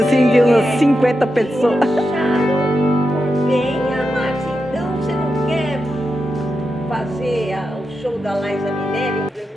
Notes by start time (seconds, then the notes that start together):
Already playing: G1 D3 F#3 C4 D5
1.46 G1 D3 G3 B3 A4
3.05 B4
3.59 C2 E3 A3 C4 C5
4.72 D2 D3 G3 B3 A4
5.86 D3 G3 B3 G4
6.45 E3
6.99 F#3 A3
7.56 D3
8.13 G2 D3 G3 B3 G4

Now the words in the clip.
assim de umas é. 50 pessoas. E acharam por bem a Márcia. Então, você não quer fazer a- o show da Liza Minelli? Eu falei,